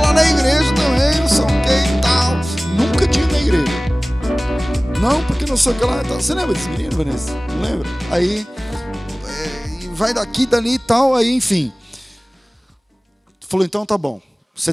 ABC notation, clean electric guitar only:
X:1
M:4/4
L:1/16
Q:"Swing 16ths" 1/4=83
K:G
V:1 name="Clean electric guitar"
B, F z B B, z2 A, B, F z B B, z2 A, | B, F z B B, z2 A, B, F z B B, z2 A, | B, F z B B, z2 A, B, F z B B, z2 A, | _B, F z _B B, z2 A, B, F z B B, z2 A, |
_B, F z _B B, z2 A, B, F z A, E D B B, |]